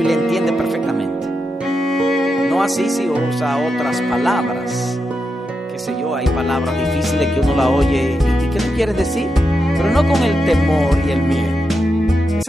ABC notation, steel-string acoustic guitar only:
X:1
M:4/4
L:1/8
Q:1/4=77
K:E
V:1 name="Steel-string acoustic guitar"
[F,^A] E C C F, A C C | [B,,B] D F, B, B,, B F, B, | [E,G]2 G, B,2 G G, B, | [E,G] E G, B, E, G2 B, |]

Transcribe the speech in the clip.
y le entiende perfectamente. No así si usa otras palabras. Qué sé yo, hay palabras difíciles que uno la oye. ¿Y, y qué tú quieres decir? Pero no con el temor y el miedo. Es